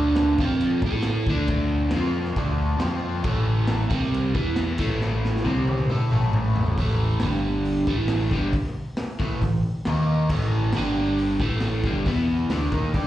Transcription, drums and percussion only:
0.16 snare loud
0.16 crash medium
0.38 kick loud
0.50 snare soft
0.61 crash medium
0.82 kick loud
1.03 snare loud
1.03 crash medium
1.27 kick loud
1.48 kick loud
1.48 crash medium
1.91 snare loud
1.91 crash medium
2.25 snare soft
2.36 kick loud
2.36 crash medium
2.80 snare loud
2.80 crash medium
3.24 kick loud
3.24 crash medium
3.67 snare loud
3.67 crash medium
3.91 kick loud
4.02 snare soft
4.14 crash medium
4.35 kick loud
4.56 snare loud
4.56 crash medium
4.78 kick loud
4.78 crash loud
5.01 snare medium
5.25 snare medium
5.36 snare medium
5.46 high tom medium
5.68 high tom medium
5.78 mid tom medium
5.90 mid tom medium
6.11 mid tom medium
6.22 mid tom medium
6.33 mid tom loud
6.56 floor tom loud
6.67 floor tom loud
6.78 kick loud
6.78 open hi-hat medium
6.88 snare soft
7.20 snare loud
7.20 open hi-hat medium
7.65 open hi-hat medium
7.87 kick loud
8.08 snare loud
8.08 open hi-hat medium
8.31 kick loud
8.53 kick loud
8.53 open hi-hat medium
8.64 snare soft
8.97 snare loud
8.97 open hi-hat medium
9.20 kick loud
9.42 kick medium
9.42 open hi-hat medium
9.85 snare loud
9.85 open hi-hat medium
10.29 kick loud
10.29 crash loud
10.41 snare soft
10.73 snare loud
10.73 open hi-hat medium
11.18 open hi-hat medium
11.40 kick loud
11.61 snare loud
11.61 open hi-hat medium
11.84 kick loud
12.06 kick loud
12.06 open hi-hat medium
12.18 snare soft
12.50 snare loud
12.50 open hi-hat medium
12.72 kick loud
12.94 kick loud
12.94 open hi-hat medium

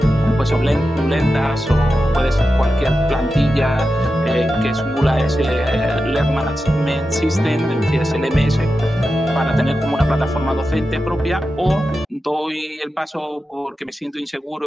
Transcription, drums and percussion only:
0.03 darbuka dum medium
0.27 darbuka tek medium
0.52 darbuka tek medium
0.75 darbuka tek medium
0.98 darbuka tek medium
1.22 darbuka tek medium
1.22 darbuka dum medium
1.45 darbuka tek medium
1.69 darbuka dum loud
1.93 darbuka tek medium
2.17 darbuka tek medium
2.41 darbuka tek medium
2.64 darbuka tek medium
2.88 darbuka tek medium
2.88 darbuka dum medium
3.12 darbuka tek medium
3.35 darbuka dum loud
3.59 darbuka tek medium
3.70 darbuka tek soft
3.82 darbuka tek medium
4.06 darbuka tek medium
4.18 darbuka tek soft
4.30 darbuka tek medium
4.42 darbuka tek soft
4.54 darbuka tek medium
4.66 darbuka tek soft
4.79 darbuka tek medium
5.01 darbuka dum loud
5.24 darbuka tek medium
5.48 darbuka tek medium
5.72 darbuka tek medium
5.96 darbuka tek medium
6.20 darbuka tek medium
6.20 darbuka dum medium
6.43 darbuka tek medium
6.67 darbuka dum medium
6.91 darbuka tek medium
7.16 darbuka tek medium
7.39 darbuka tek medium
7.64 darbuka tek medium
7.88 darbuka tek medium
7.88 darbuka dum medium
8.11 darbuka tek medium
8.35 darbuka dum medium
8.59 darbuka tek medium
8.83 darbuka tek medium
9.06 darbuka tek medium
9.30 darbuka tek medium
9.53 darbuka tek medium
9.53 darbuka dum medium
10.01 darbuka dum medium
10.13 darbuka tek soft
10.23 darbuka tek medium
10.48 darbuka tek medium
10.60 darbuka tek soft
10.72 darbuka tek medium
10.96 darbuka tek medium
11.20 darbuka tek medium
11.31 darbuka tek soft
11.42 darbuka tek medium
11.54 darbuka tek soft
11.66 darbuka dum medium
11.77 darbuka tek soft
11.89 darbuka tek medium

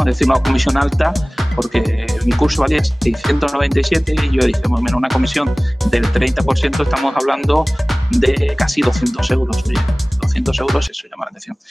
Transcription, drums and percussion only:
0.12 snare medium
0.22 snare soft
0.22 open hi-hat medium
0.22 tambourine medium
0.22 claves medium
0.35 open hi-hat soft
0.35 low woodblock medium
0.46 kick loud
0.46 snare loud
0.46 clap medium
0.46 tambourine medium
0.69 open hi-hat medium
0.69 tambourine medium
0.81 open hi-hat soft
0.92 kick loud
0.92 tambourine medium
1.05 snare medium
1.05 low woodblock medium
1.15 open hi-hat medium
1.15 mid tom medium
1.15 tambourine medium
1.39 kick loud
1.39 snare loud
1.39 clap medium
1.39 tambourine medium
1.51 mid tom medium
1.51 claves medium
1.62 open hi-hat medium
1.62 tambourine medium
1.74 snare soft
1.74 low woodblock medium
1.85 kick loud
1.85 tambourine medium
2.08 open hi-hat medium
2.21 open hi-hat soft
2.32 kick loud
2.32 snare loud
2.32 clap medium
2.32 tambourine medium
2.44 closed hi-hat soft
2.44 mid tom medium
2.44 low woodblock medium
2.55 open hi-hat medium
2.55 tambourine medium
2.67 open hi-hat soft
2.78 kick loud
2.78 tambourine medium
2.78 claves medium
2.91 snare soft
3.01 kick medium
3.01 open hi-hat medium
3.01 mid tom medium
3.01 tambourine medium
3.14 snare medium
3.14 low woodblock medium
3.25 kick loud
3.25 snare loud
3.25 clap medium
3.25 tambourine medium
3.48 open hi-hat medium
3.48 tambourine medium
3.71 kick loud
3.71 tambourine medium
3.84 snare medium
3.84 low woodblock medium
3.95 snare soft
3.95 open hi-hat medium
3.95 tambourine medium
4.07 open hi-hat soft
4.07 claves medium
4.18 kick loud
4.18 snare loud
4.18 clap medium
4.18 tambourine medium
4.41 open hi-hat medium
4.41 tambourine medium
4.54 open hi-hat soft
4.54 low woodblock medium
4.64 kick loud
4.64 tambourine medium
4.77 snare medium
4.88 open hi-hat medium
4.88 mid tom medium
4.88 tambourine medium
5.11 kick loud
5.11 snare loud
5.11 clap medium
5.11 tambourine medium
5.23 mid tom medium
5.23 low woodblock medium
5.34 open hi-hat medium
5.34 tambourine medium
5.34 claves medium
5.47 snare soft
5.57 kick loud
5.57 tambourine medium
5.81 open hi-hat medium
5.93 open hi-hat soft
5.93 low woodblock medium
6.04 kick loud
6.04 snare loud
6.04 clap medium
6.04 tambourine medium
6.16 closed hi-hat soft
6.16 mid tom medium
6.27 open hi-hat medium
6.27 tambourine medium
6.40 open hi-hat soft
6.40 mid tom medium
6.50 kick loud
6.50 tambourine medium
6.63 snare soft
6.63 claves medium
6.63 low woodblock medium
6.74 kick medium
6.74 clap medium
6.74 open hi-hat medium
6.74 mid tom loud
6.74 tambourine medium
6.86 snare medium
6.97 snare loud
6.97 clap medium
6.97 tambourine medium
7.20 open hi-hat medium
7.20 tambourine medium
7.33 low woodblock medium
7.43 kick loud
7.43 tambourine medium
7.56 snare medium
7.67 snare soft
7.67 open hi-hat medium
7.67 tambourine medium
7.67 claves medium
7.79 open hi-hat soft
7.79 low woodblock medium
7.90 kick loud
7.90 snare loud
7.90 clap medium
7.90 tambourine medium
8.13 open hi-hat medium
8.13 tambourine medium
8.26 open hi-hat soft
8.36 kick loud
8.36 tambourine medium
8.49 snare medium
8.49 low woodblock medium
8.60 open hi-hat medium
8.60 mid tom loud
8.60 tambourine medium
8.83 kick loud
8.83 snare loud
8.83 clap loud
8.83 tambourine medium
8.95 mid tom medium
8.95 claves medium
9.06 open hi-hat medium
9.06 tambourine medium
9.19 snare soft
9.19 low woodblock medium
9.29 kick loud
9.29 tambourine medium
9.53 open hi-hat medium
9.65 open hi-hat soft
9.76 kick loud
9.76 snare loud
9.76 clap medium
9.76 tambourine medium
9.88 closed hi-hat soft
9.88 mid tom medium
9.88 low woodblock medium
9.99 open hi-hat medium
9.99 tambourine medium
10.12 open hi-hat soft
10.22 kick loud
10.22 tambourine medium
10.22 claves medium
10.35 snare soft
10.46 kick medium
10.46 open hi-hat medium
10.46 mid tom loud
10.46 tambourine medium
10.58 snare medium
10.58 low woodblock medium
10.69 kick loud
10.69 snare loud
10.69 clap loud
10.69 tambourine medium

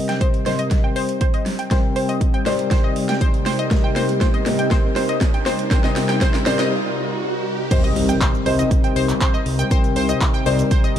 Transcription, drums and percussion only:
0.09 snare soft
0.09 closed hi-hat medium
0.21 kick loud
0.21 closed hi-hat medium
0.34 closed hi-hat soft
0.46 snare soft
0.46 open hi-hat medium
0.59 closed hi-hat medium
0.71 kick loud
0.71 snare soft
0.71 closed hi-hat medium
0.96 open hi-hat medium
1.09 closed hi-hat medium
1.21 kick loud
1.21 closed hi-hat medium
1.34 closed hi-hat soft
1.46 snare medium
1.46 open hi-hat medium
1.59 closed hi-hat medium
1.71 kick loud
1.71 snare medium
1.71 closed hi-hat medium
1.96 open hi-hat loud
2.09 closed hi-hat soft
2.21 kick loud
2.21 closed hi-hat medium
2.34 closed hi-hat soft
2.46 snare medium
2.46 open hi-hat medium
2.59 closed hi-hat medium
2.71 kick loud
2.71 snare medium
2.71 closed hi-hat medium
2.96 open hi-hat loud
3.09 snare medium
3.09 closed hi-hat medium
3.21 kick loud
3.21 closed hi-hat medium
3.34 closed hi-hat soft
3.46 snare medium
3.46 open hi-hat medium
3.59 closed hi-hat medium
3.71 kick loud
3.71 snare medium
3.71 closed hi-hat medium
3.96 snare medium
3.96 open hi-hat loud
4.09 closed hi-hat soft
4.21 kick loud
4.21 snare medium
4.21 closed hi-hat medium
4.34 closed hi-hat soft
4.46 snare medium
4.46 open hi-hat loud
4.59 closed hi-hat soft
4.71 kick loud
4.71 snare medium
4.71 closed hi-hat medium
4.96 snare medium
4.96 open hi-hat loud
5.09 closed hi-hat medium
5.21 kick loud
5.21 snare medium
5.21 closed hi-hat medium
5.34 closed hi-hat soft
5.46 snare medium
5.46 open hi-hat medium
5.59 closed hi-hat medium
5.71 kick loud
5.71 snare medium
5.71 closed hi-hat medium
5.84 snare medium
5.84 closed hi-hat soft
5.96 snare medium
5.96 open hi-hat loud
6.09 snare medium
6.09 closed hi-hat soft
6.21 kick loud
6.21 snare medium
6.21 closed hi-hat medium
6.34 snare medium
6.34 closed hi-hat soft
6.46 snare loud
6.46 open hi-hat loud
6.59 snare medium
6.59 closed hi-hat soft
7.71 kick loud
7.71 closed hi-hat medium
7.71 crash loud
7.71 shaker medium
7.84 closed hi-hat soft
7.84 shaker soft
7.96 open hi-hat loud
8.09 closed hi-hat medium
8.09 shaker medium
8.21 kick loud
8.21 clap loud
8.21 closed hi-hat medium
8.21 shaker medium
8.34 shaker soft
8.46 open hi-hat medium
8.59 closed hi-hat medium
8.59 shaker medium
8.71 kick loud
8.71 closed hi-hat medium
8.71 shaker medium
8.84 closed hi-hat soft
8.84 shaker soft
8.96 open hi-hat loud
9.09 clap soft
9.09 closed hi-hat medium
9.09 shaker medium
9.21 kick loud
9.21 clap loud
9.21 closed hi-hat medium
9.21 shaker medium
9.34 shaker soft
9.46 open hi-hat medium
9.59 closed hi-hat medium
9.59 shaker medium
9.71 kick loud
9.71 closed hi-hat medium
9.71 shaker medium
9.84 closed hi-hat soft
9.84 shaker soft
9.96 open hi-hat loud
10.09 closed hi-hat medium
10.09 shaker medium
10.21 kick loud
10.21 clap loud
10.21 closed hi-hat medium
10.21 shaker medium
10.34 shaker soft
10.46 open hi-hat loud
10.59 closed hi-hat medium
10.59 shaker medium
10.71 kick loud
10.71 closed hi-hat medium
10.71 shaker medium
10.84 closed hi-hat soft
10.84 shaker soft

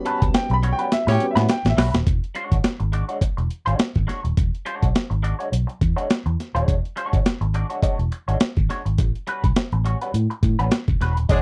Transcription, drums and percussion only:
0.06 closed hi-hat medium
0.22 kick loud
0.22 closed hi-hat medium
0.34 snare loud
0.34 closed hi-hat medium
0.50 closed hi-hat soft
0.63 closed hi-hat medium
0.79 closed hi-hat medium
0.92 snare medium
0.92 closed hi-hat loud
1.08 snare medium
1.08 closed hi-hat soft
1.20 closed hi-hat medium
1.37 snare medium
1.37 closed hi-hat medium
1.49 snare loud
1.49 closed hi-hat medium
1.65 snare medium
1.65 closed hi-hat soft
1.78 snare loud
1.78 open hi-hat medium
1.94 snare loud
1.94 closed hi-hat medium
2.07 kick loud
2.07 closed hi-hat medium
2.24 closed hi-hat soft
2.35 closed hi-hat medium
2.52 kick medium
2.52 closed hi-hat medium
2.64 snare loud
2.64 closed hi-hat medium
2.80 closed hi-hat soft
2.93 closed hi-hat medium
3.09 closed hi-hat soft
3.21 kick medium
3.21 closed hi-hat loud
3.38 closed hi-hat soft
3.50 closed hi-hat medium
3.67 closed hi-hat soft
3.79 snare loud
3.79 closed hi-hat medium
3.95 kick medium
3.95 closed hi-hat soft
4.09 snare soft
4.09 closed hi-hat medium
4.25 closed hi-hat soft
4.37 kick loud
4.37 closed hi-hat medium
4.55 closed hi-hat soft
4.66 closed hi-hat medium
4.83 kick medium
4.83 closed hi-hat soft
4.95 snare loud
4.95 closed hi-hat medium
5.11 closed hi-hat soft
5.24 closed hi-hat medium
5.40 closed hi-hat soft
5.53 closed hi-hat loud
5.69 closed hi-hat soft
5.81 kick medium
5.81 closed hi-hat medium
5.98 closed hi-hat medium
6.10 snare loud
6.10 closed hi-hat medium
6.26 closed hi-hat soft
6.40 snare soft
6.40 closed hi-hat medium
6.56 closed hi-hat soft
6.68 kick loud
6.68 closed hi-hat medium
6.85 closed hi-hat soft
6.97 closed hi-hat medium
7.13 kick medium
7.13 closed hi-hat soft
7.26 snare loud
7.26 closed hi-hat medium
7.41 closed hi-hat soft
7.54 closed hi-hat medium
7.70 closed hi-hat soft
7.83 kick loud
7.83 closed hi-hat loud
7.99 closed hi-hat soft
8.12 closed hi-hat medium
8.29 closed hi-hat medium
8.40 snare loud
8.40 closed hi-hat medium
8.57 kick medium
8.57 closed hi-hat soft
8.70 snare soft
8.70 closed hi-hat medium
8.86 closed hi-hat medium
8.98 kick loud
8.98 closed hi-hat medium
9.15 closed hi-hat soft
9.27 closed hi-hat medium
9.44 kick medium
9.44 closed hi-hat soft
9.56 snare loud
9.56 closed hi-hat medium
9.72 closed hi-hat soft
9.86 closed hi-hat medium
10.01 closed hi-hat medium
10.14 closed hi-hat loud
10.31 closed hi-hat soft
10.43 kick medium
10.43 closed hi-hat medium
10.60 closed hi-hat medium
10.71 snare loud
10.71 closed hi-hat medium
10.88 kick medium
10.88 closed hi-hat soft
11.01 snare soft
11.01 closed hi-hat medium
11.17 closed hi-hat medium
11.29 kick loud
11.29 closed hi-hat loud

